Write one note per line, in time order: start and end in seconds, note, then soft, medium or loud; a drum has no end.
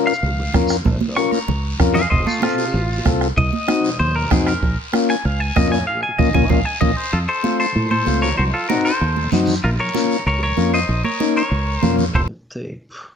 0.00 0.13 C#4 medium
0.00 0.13 F4 medium
0.00 0.13 A#4 loud
0.07 0.53 F5 medium
0.07 short guiro medium
0.23 0.48 C#2 medium
0.23 high conga soft
0.23 long guiro medium
0.53 0.79 F2 medium
0.53 0.76 C#4 medium
0.53 0.76 F4 medium
0.53 0.77 A#4 loud
0.53 bombo low medium
0.53 bombo rim medium
0.53 high conga medium
0.53 short guiro medium
0.70 bombo rim medium
0.70 short guiro medium
0.85 0.98 A#1 loud
0.85 bombo low medium
0.85 high conga medium
0.85 long guiro medium
1.01 high conga loud
1.16 1.39 C#4 medium
1.16 1.39 F4 medium
1.16 1.39 A#4 medium
1.16 1.31 C#6 medium
1.16 bombo rim medium
1.16 short guiro medium
1.31 1.62 A#5 medium
1.31 high conga medium
1.31 short guiro medium
1.48 1.73 C#2 medium
1.48 low conga medium
1.48 long guiro medium
1.79 2.05 F2 medium
1.79 2.02 C#4 medium
1.79 2.02 F4 medium
1.79 2.02 A#4 loud
1.79 bombo low medium
1.79 bombo rim medium
1.79 short guiro medium
1.94 2.09 G#4 medium
1.94 2.10 F5 medium
1.94 low conga medium
1.94 short guiro medium
2.10 2.24 F1 loud
2.10 2.25 C5 medium
2.10 2.26 D#5 medium
2.10 bombo low medium
2.10 high conga soft
2.10 long guiro medium
2.26 2.41 A3 medium
2.26 2.42 F4 medium
2.26 high conga medium
2.42 2.65 C4 medium
2.42 2.65 F4 medium
2.42 3.04 F4 medium
2.42 2.65 A4 medium
2.42 bombo rim medium
2.42 high conga medium
2.42 short guiro medium
2.58 short guiro medium
2.74 2.99 A1 medium
2.74 high conga soft
2.74 long guiro medium
3.05 3.31 C2 medium
3.05 3.27 C4 medium
3.05 3.28 F4 medium
3.05 3.28 A4 loud
3.05 bombo low medium
3.05 bombo rim medium
3.05 high conga medium
3.05 short guiro medium
3.21 bombo rim medium
3.21 short guiro medium
3.37 3.49 C2 loud
3.37 3.98 D#5 loud
3.37 bombo low medium
3.37 high conga soft
3.37 long guiro medium
3.53 high conga medium
3.68 3.90 C4 medium
3.68 3.90 D#4 medium
3.68 3.90 F#4 medium
3.68 bombo rim medium
3.68 high conga medium
3.68 short guiro medium
3.84 short guiro medium
3.99 4.25 D#2 loud
3.99 4.15 C5 medium
3.99 high conga soft
3.99 long guiro medium
4.16 4.31 A#4 medium
4.31 4.56 F2 medium
4.31 4.53 C4 medium
4.31 4.53 D#4 medium
4.31 4.53 F#4 medium
4.31 4.47 G#4 medium
4.31 bombo low medium
4.31 bombo rim medium
4.31 high conga medium
4.31 low conga medium
4.31 short guiro medium
4.47 4.77 A#4 medium
4.47 bombo rim medium
4.47 short guiro medium
4.62 4.75 A#1 loud
4.62 bombo low medium
4.62 high conga soft
4.62 long guiro medium
4.93 5.15 A#3 medium
4.93 5.15 C#4 medium
4.93 5.15 F4 medium
4.93 bombo rim medium
4.93 high conga medium
4.93 short guiro medium
5.09 5.25 G#5 loud
5.09 short guiro medium
5.25 5.50 C#2 loud
5.25 5.40 F5 medium
5.25 high conga soft
5.25 long guiro medium
5.40 5.56 G#5 medium
5.56 5.82 F2 medium
5.56 5.78 A#3 medium
5.56 5.78 C#4 medium
5.56 5.79 F4 medium
5.56 5.72 D#5 medium
5.56 bombo low medium
5.56 bombo rim medium
5.56 high conga medium
5.56 short guiro medium
5.72 5.87 G#5 loud
5.72 short guiro medium
5.87 6.02 F5 medium
6.03 6.18 G#5 medium
6.18 6.31 A#1 loud
6.18 6.29 A#3 loud
6.18 6.29 C#4 loud
6.18 6.29 F4 loud
6.18 6.34 D#5 medium
6.18 bombo low loud
6.18 low conga medium
6.18 long guiro loud
6.34 6.46 A#1 medium
6.34 6.45 A#3 loud
6.34 6.45 C#4 loud
6.34 6.45 F4 loud
6.34 6.50 G#5 medium
6.34 bombo low loud
6.34 low conga medium
6.34 long guiro loud
6.50 6.62 A#1 medium
6.50 6.60 A#3 medium
6.50 6.60 C#4 medium
6.50 6.60 F4 medium
6.50 6.65 F5 medium
6.50 bombo low loud
6.50 low conga loud
6.50 long guiro medium
6.65 6.80 G#5 medium
6.81 6.93 A#1 medium
6.81 6.91 A#3 loud
6.81 6.91 C#4 medium
6.81 6.91 F4 loud
6.81 6.97 D#5 medium
6.81 bombo low loud
6.81 low conga loud
6.81 long guiro loud
6.97 7.12 C5 medium
7.12 7.26 F2 loud
7.12 7.18 F4 medium
7.12 7.17 A4 medium
7.12 high conga soft
7.12 long guiro medium
7.29 7.58 A4 medium
7.29 7.58 C5 medium
7.43 7.66 A3 medium
7.43 7.66 C4 medium
7.43 7.66 F4 medium
7.43 high conga medium
7.43 short guiro medium
7.60 7.89 A4 medium
7.60 7.89 C5 loud
7.60 short guiro medium
7.75 8.01 A2 medium
7.75 high conga soft
7.75 long guiro medium
7.91 8.21 A4 medium
7.91 8.20 C5 loud
7.91 high conga medium
8.06 8.32 C#2 medium
8.06 8.29 A3 medium
8.06 8.29 C4 medium
8.06 8.29 F4 medium
8.06 high conga medium
8.06 short guiro medium
8.22 8.37 A#4 medium
8.22 8.37 C#5 loud
8.22 short guiro medium
8.37 8.51 C2 loud
8.37 8.43 F#4 medium
8.37 8.42 C5 loud
8.37 high conga soft
8.37 long guiro medium
8.54 8.68 F4 medium
8.54 8.68 A4 medium
8.69 8.92 C4 medium
8.69 8.92 D#4 medium
8.69 8.84 F#4 medium
8.69 8.92 F#4 medium
8.69 8.85 A#4 medium
8.69 high conga medium
8.69 short guiro medium
8.85 9.29 A4 medium
8.85 9.29 C5 medium
8.85 short guiro medium
9.01 9.26 D#2 medium
9.01 high conga soft
9.01 long guiro medium
9.16 high conga medium
9.32 9.57 F#2 medium
9.32 9.54 C4 medium
9.32 9.55 D#4 medium
9.32 9.55 F#4 medium
9.32 high conga medium
9.32 low conga medium
9.32 short guiro medium
9.47 low conga medium
9.47 short guiro medium
9.63 9.76 A#1 loud
9.63 9.69 F4 medium
9.63 9.69 A#4 medium
9.63 high conga soft
9.63 long guiro medium
9.80 10.23 A#4 medium
9.80 10.24 C#5 medium
9.94 10.17 A#3 medium
9.94 10.17 C#4 medium
9.94 10.17 F4 medium
9.94 high conga medium
9.94 short guiro medium
10.11 short guiro medium
10.26 10.51 C#2 medium
10.26 10.41 A#4 medium
10.26 10.41 C#5 medium
10.26 high conga soft
10.26 long guiro medium
10.43 10.72 A#4 medium
10.43 10.74 C#5 medium
10.57 10.83 F2 medium
10.57 10.79 A#3 medium
10.57 10.79 C#4 medium
10.57 10.80 F4 medium
10.57 high conga medium
10.57 short guiro medium
10.74 11.03 C5 medium
10.74 11.05 D#5 medium
10.74 short guiro medium
10.88 11.01 A#1 loud
10.88 high conga soft
10.88 long guiro medium
11.04 11.34 A#4 medium
11.04 11.36 C#5 medium
11.04 high conga medium
11.20 11.42 A#3 medium
11.20 11.42 C#4 medium
11.20 11.42 D#4 medium
11.20 high conga medium
11.20 short guiro medium
11.36 11.95 A#4 medium
11.36 11.78 C#5 medium
11.36 short guiro medium
11.51 11.76 C#2 medium
11.51 high conga soft
11.51 long guiro medium
11.78 12.04 A#3 medium
11.78 12.05 C#4 medium
11.78 11.95 C5 medium
11.82 12.08 F2 medium
11.82 12.05 F4 loud
11.82 high conga medium
11.82 low conga medium
11.82 short guiro medium
11.98 low conga medium
11.98 short guiro medium
12.14 12.27 F1 loud
12.14 12.20 A4 medium
12.14 12.20 C5 medium
12.14 bombo low medium
12.14 high conga soft
12.14 long guiro medium